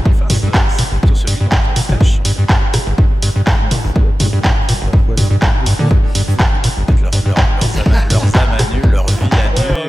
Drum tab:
HH |--o---o---o---o-|--o---o---o---o-|--o---o---o---o-|--o---o---o---o-|
CP |----x-------x---|----x-------x---|----x-------x---|----x-------x---|
SD |----------------|------r---------|----------------|----------------|
T2 |--o------------o|--------------o-|--o-------o----o|--------------o-|
BD |o---o---o---o---|o---o---o---o---|o---o---o---o---|o---o---o---o---|

HH |--o---o---o---o-|
CP |----x-x-----x---|
SD |------r---------|
T2 |--o------------o|
BD |o---o---o---o---|